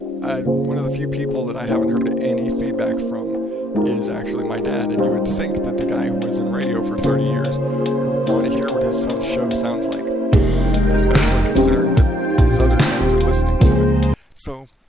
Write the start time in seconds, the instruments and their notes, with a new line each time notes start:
Already playing: fm electric piano G3 C#4 D#4 F4 C5, string machine C#4 F4 G4 C5 D#5
0.05 closed hi-hat
0.45 fm electric piano C#3 A#3 C#4 F4 G#4 C5, string machine C#3 A#3 G#4, closed hi-hat
0.88 closed hi-hat
1.29 closed hi-hat
1.68 fm electric piano A#3 C#4 E4 G4 C5, string machine E4, closed hi-hat
2.11 closed hi-hat
2.52 closed hi-hat
2.74 closed hi-hat
2.93 closed hi-hat
3.34 closed hi-hat
3.74 fm electric piano G#3 D#4 F4 G4 A#4, string machine G#3 D#4 F4 G4 A#4, closed hi-hat
4.16 closed hi-hat
4.58 closed hi-hat
4.97 fm electric piano G3 C#4 D#4 F4 C5, string machine G3 C#4 C5, closed hi-hat
5.40 closed hi-hat
5.81 closed hi-hat
6.02 closed hi-hat
6.22 closed hi-hat
6.63 closed hi-hat
7.03 fm electric piano C#3 A#3 C#4 F4 G#4 C5, string machine C#3 A#3 G#4, closed hi-hat
7.45 closed hi-hat
7.86 closed hi-hat
8.26 fm electric piano A#3 C#4 E4 G4 C5, string machine E4, closed hi-hat
8.68 closed hi-hat
9.10 closed hi-hat
9.31 closed hi-hat
9.51 closed hi-hat
9.92 closed hi-hat
10.32 analog synth bass F1, fm electric piano F3 G#3 A#3 D#4 G4, string machine G#3 D#4 A#4 G5, kick, closed hi-hat, crash
10.74 closed hi-hat
11.15 snare, closed hi-hat
11.54 analog synth bass D#1, fm electric piano F3 C4 C#4 D#4 G4, string machine F4 C5 G5, closed hi-hat
11.97 kick, closed hi-hat
12.38 analog synth bass A#1, kick, closed hi-hat
12.60 analog synth bass A#1, closed hi-hat
12.80 snare, closed hi-hat
13.01 analog synth bass D#1
13.21 closed hi-hat
13.60 analog synth bass C#2, fm electric piano F3 A#3 C4 C#4 G#4, string machine G#4 A#5, kick, closed hi-hat
14.03 closed hi-hat